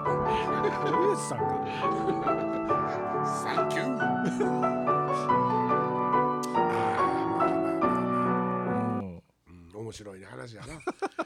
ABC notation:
X:1
M:3/4
L:1/8
Q:1/4=140
K:D
V:1 name="Upright piano"
[Bb] [Aa] [dd']2 [Bb]2 | [Aa]2 [cc']2 [ee']2 | [dd']3 z [ee']2 | [ff']3 [ee'] [dd'] [cc'] |
[Bb] [Aa] [dd']2 [Bb]2 | [^A^a]2 [cc']2 [ee']2 | [dd']3 z3 |]
V:2 name="Upright piano" clef=bass
[D,,,D,,]2 [D,A,A]2 [D,A,A]2 | [C,,,C,,]2 [E,A,G]2 [E,A,G]2 | [D,,,D,,]2 [D,A,F]2 [D,A,F]2 | [B,,,B,,]2 [D,B,F]2 [D,B,F]2 |
[B,,,B,,]2 [D,B,F]2 [D,B,F]2 | [^A,,,^A,,]2 [E,CF]2 [E,CF]2 | [B,,,B,,]2 [F,B,F]2 [F,B,F]2 |]